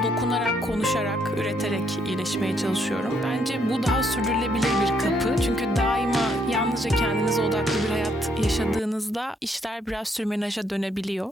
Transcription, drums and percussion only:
0, 0, Header, 1, 2, 480
1, 0, Start_track
1, 0, Tempo, 762389
1, 517, Time_signature, 4, 2, 24, 8
1, 5535, End_track
2, 0, Start_track
2, 0, Title_t, "Drums"
2, 2432, Note_on_c, 9, 42, 71
2, 2433, Note_on_c, 9, 36, 84
2, 2495, Note_off_c, 9, 42, 0
2, 2496, Note_off_c, 9, 36, 0
2, 2670, Note_on_c, 9, 42, 52
2, 2733, Note_off_c, 9, 42, 0
2, 2909, Note_on_c, 9, 42, 82
2, 2914, Note_on_c, 9, 38, 93
2, 2972, Note_off_c, 9, 42, 0
2, 2977, Note_off_c, 9, 38, 0
2, 3149, Note_on_c, 9, 42, 69
2, 3212, Note_off_c, 9, 42, 0
2, 3384, Note_on_c, 9, 36, 74
2, 3384, Note_on_c, 9, 42, 64
2, 3447, Note_off_c, 9, 36, 0
2, 3447, Note_off_c, 9, 42, 0
2, 3624, Note_on_c, 9, 36, 72
2, 3625, Note_on_c, 9, 42, 55
2, 3687, Note_off_c, 9, 36, 0
2, 3688, Note_off_c, 9, 42, 0
2, 3861, Note_on_c, 9, 42, 76
2, 3870, Note_on_c, 9, 38, 97
2, 3924, Note_off_c, 9, 42, 0
2, 3933, Note_off_c, 9, 38, 0
2, 4108, Note_on_c, 9, 42, 57
2, 4171, Note_off_c, 9, 42, 0
2, 4345, Note_on_c, 9, 42, 83
2, 4347, Note_on_c, 9, 36, 92
2, 4408, Note_off_c, 9, 42, 0
2, 4409, Note_off_c, 9, 36, 0
2, 4582, Note_on_c, 9, 42, 56
2, 4645, Note_off_c, 9, 42, 0
2, 4826, Note_on_c, 9, 42, 72
2, 4831, Note_on_c, 9, 38, 91
2, 4889, Note_off_c, 9, 42, 0
2, 4894, Note_off_c, 9, 38, 0
2, 5068, Note_on_c, 9, 42, 73
2, 5131, Note_off_c, 9, 42, 0
2, 5308, Note_on_c, 9, 36, 71
2, 5309, Note_on_c, 9, 42, 72
2, 5371, Note_off_c, 9, 36, 0
2, 5372, Note_off_c, 9, 42, 0
2, 5535, End_track
0, 0, End_of_file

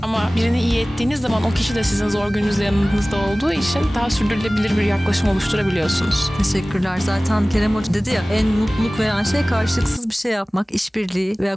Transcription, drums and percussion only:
0, 0, Header, 1, 2, 480
1, 0, Start_track
1, 0, Key_signature, -1, "minor"
1, 0, Tempo, 569260
1, 601, Time_signature, 4, 2, 24, 8
1, 8403, End_track
2, 0, Start_track
2, 0, Title_t, "Drums"
2, 119, Note_on_c, 9, 46, 84
2, 132, Note_on_c, 9, 38, 118
2, 204, Note_off_c, 9, 46, 0
2, 216, Note_off_c, 9, 38, 0
2, 353, Note_on_c, 9, 46, 61
2, 437, Note_off_c, 9, 46, 0
2, 593, Note_on_c, 9, 46, 83
2, 597, Note_on_c, 9, 36, 109
2, 678, Note_off_c, 9, 46, 0
2, 681, Note_off_c, 9, 36, 0
2, 831, Note_on_c, 9, 46, 60
2, 915, Note_off_c, 9, 46, 0
2, 970, Note_on_c, 9, 38, 30
2, 1055, Note_off_c, 9, 38, 0
2, 1066, Note_on_c, 9, 46, 80
2, 1079, Note_on_c, 9, 38, 117
2, 1151, Note_off_c, 9, 46, 0
2, 1163, Note_off_c, 9, 38, 0
2, 1314, Note_on_c, 9, 46, 61
2, 1315, Note_on_c, 9, 36, 111
2, 1398, Note_off_c, 9, 46, 0
2, 1400, Note_off_c, 9, 36, 0
2, 1545, Note_on_c, 9, 46, 72
2, 1553, Note_on_c, 9, 36, 102
2, 1629, Note_off_c, 9, 46, 0
2, 1637, Note_off_c, 9, 36, 0
2, 1792, Note_on_c, 9, 46, 60
2, 1876, Note_off_c, 9, 46, 0
2, 2040, Note_on_c, 9, 38, 68
2, 2124, Note_off_c, 9, 38, 0
2, 2150, Note_on_c, 9, 48, 65
2, 2235, Note_off_c, 9, 48, 0
2, 2265, Note_on_c, 9, 45, 94
2, 2349, Note_off_c, 9, 45, 0
2, 2394, Note_on_c, 9, 43, 81
2, 2478, Note_off_c, 9, 43, 0
2, 2513, Note_on_c, 9, 49, 89
2, 2515, Note_on_c, 9, 36, 103
2, 2598, Note_off_c, 9, 49, 0
2, 2599, Note_off_c, 9, 36, 0
2, 2759, Note_on_c, 9, 46, 58
2, 2843, Note_off_c, 9, 46, 0
2, 2993, Note_on_c, 9, 46, 77
2, 3006, Note_on_c, 9, 38, 115
2, 3077, Note_off_c, 9, 46, 0
2, 3090, Note_off_c, 9, 38, 0
2, 3230, Note_on_c, 9, 46, 58
2, 3234, Note_on_c, 9, 36, 103
2, 3315, Note_off_c, 9, 46, 0
2, 3319, Note_off_c, 9, 36, 0
2, 3468, Note_on_c, 9, 46, 79
2, 3473, Note_on_c, 9, 36, 100
2, 3553, Note_off_c, 9, 46, 0
2, 3557, Note_off_c, 9, 36, 0
2, 3711, Note_on_c, 9, 46, 56
2, 3795, Note_off_c, 9, 46, 0
2, 3949, Note_on_c, 9, 46, 86
2, 3961, Note_on_c, 9, 38, 116
2, 4033, Note_off_c, 9, 46, 0
2, 4046, Note_off_c, 9, 38, 0
2, 4188, Note_on_c, 9, 46, 59
2, 4273, Note_off_c, 9, 46, 0
2, 4428, Note_on_c, 9, 46, 79
2, 4431, Note_on_c, 9, 36, 105
2, 4512, Note_off_c, 9, 46, 0
2, 4516, Note_off_c, 9, 36, 0
2, 4672, Note_on_c, 9, 46, 63
2, 4756, Note_off_c, 9, 46, 0
2, 4912, Note_on_c, 9, 46, 88
2, 4925, Note_on_c, 9, 38, 114
2, 4997, Note_off_c, 9, 46, 0
2, 5009, Note_off_c, 9, 38, 0
2, 5154, Note_on_c, 9, 36, 110
2, 5157, Note_on_c, 9, 46, 64
2, 5239, Note_off_c, 9, 36, 0
2, 5241, Note_off_c, 9, 46, 0
2, 5394, Note_on_c, 9, 36, 98
2, 5395, Note_on_c, 9, 46, 74
2, 5479, Note_off_c, 9, 36, 0
2, 5480, Note_off_c, 9, 46, 0
2, 5637, Note_on_c, 9, 46, 62
2, 5721, Note_off_c, 9, 46, 0
2, 5874, Note_on_c, 9, 46, 83
2, 5887, Note_on_c, 9, 38, 118
2, 5958, Note_off_c, 9, 46, 0
2, 5971, Note_off_c, 9, 38, 0
2, 6012, Note_on_c, 9, 38, 33
2, 6096, Note_off_c, 9, 38, 0
2, 6121, Note_on_c, 9, 46, 57
2, 6205, Note_off_c, 9, 46, 0
2, 6354, Note_on_c, 9, 36, 108
2, 6354, Note_on_c, 9, 46, 74
2, 6438, Note_off_c, 9, 46, 0
2, 6439, Note_off_c, 9, 36, 0
2, 6589, Note_on_c, 9, 46, 57
2, 6674, Note_off_c, 9, 46, 0
2, 6831, Note_on_c, 9, 46, 74
2, 6843, Note_on_c, 9, 38, 113
2, 6915, Note_off_c, 9, 46, 0
2, 6928, Note_off_c, 9, 38, 0
2, 7072, Note_on_c, 9, 46, 56
2, 7074, Note_on_c, 9, 36, 111
2, 7156, Note_off_c, 9, 46, 0
2, 7158, Note_off_c, 9, 36, 0
2, 7311, Note_on_c, 9, 46, 73
2, 7315, Note_on_c, 9, 36, 102
2, 7395, Note_off_c, 9, 46, 0
2, 7400, Note_off_c, 9, 36, 0
2, 7550, Note_on_c, 9, 46, 57
2, 7634, Note_off_c, 9, 46, 0
2, 7798, Note_on_c, 9, 46, 78
2, 7811, Note_on_c, 9, 38, 118
2, 7883, Note_off_c, 9, 46, 0
2, 7895, Note_off_c, 9, 38, 0
2, 8038, Note_on_c, 9, 46, 60
2, 8122, Note_off_c, 9, 46, 0
2, 8280, Note_on_c, 9, 46, 82
2, 8281, Note_on_c, 9, 36, 97
2, 8364, Note_off_c, 9, 46, 0
2, 8365, Note_off_c, 9, 36, 0
2, 8403, End_track
0, 0, End_of_file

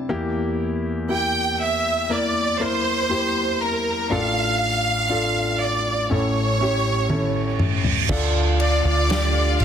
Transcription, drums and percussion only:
0, 0, Header, 1, 2, 480
1, 0, Start_track
1, 0, Key_signature, -1, "minor"
1, 0, Tempo, 1000000
1, 48, Time_signature, 4, 2, 24, 8
1, 4631, End_track
2, 0, Start_track
2, 0, Title_t, "Drums"
2, 3406, Note_on_c, 9, 48, 43
2, 3454, Note_off_c, 9, 48, 0
2, 3645, Note_on_c, 9, 45, 63
2, 3693, Note_off_c, 9, 45, 0
2, 3764, Note_on_c, 9, 43, 60
2, 3812, Note_off_c, 9, 43, 0
2, 3885, Note_on_c, 9, 36, 104
2, 3885, Note_on_c, 9, 49, 97
2, 3933, Note_off_c, 9, 36, 0
2, 3933, Note_off_c, 9, 49, 0
2, 4127, Note_on_c, 9, 51, 60
2, 4175, Note_off_c, 9, 51, 0
2, 4367, Note_on_c, 9, 51, 63
2, 4373, Note_on_c, 9, 38, 99
2, 4415, Note_off_c, 9, 51, 0
2, 4421, Note_off_c, 9, 38, 0
2, 4608, Note_on_c, 9, 51, 49
2, 4631, Note_off_c, 9, 51, 0
2, 4631, End_track
0, 0, End_of_file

